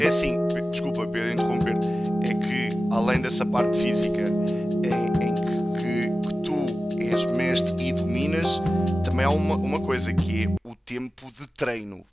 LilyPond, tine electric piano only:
\new Staff \with { instrumentName = "Tine electric piano" } { \time 4/4 \key f \minor \tempo 4 = 68 <f f' aes' ees''>4. <f f' aes' g''>2~ <f f' aes' g''>8 | <f f' aes' ees''>4. <f f' aes' g''>2~ <f f' aes' g''>8 | <f f' g' ees''>4. <f f' g' g''>2~ <f f' g' g''>8 | }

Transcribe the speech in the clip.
é assim, desculpa Pedro interromper-te, é que além dessa parte física em, em que, que, que, tu és mestre e dominas, também há uma, uma coisa que é o tempo de treino.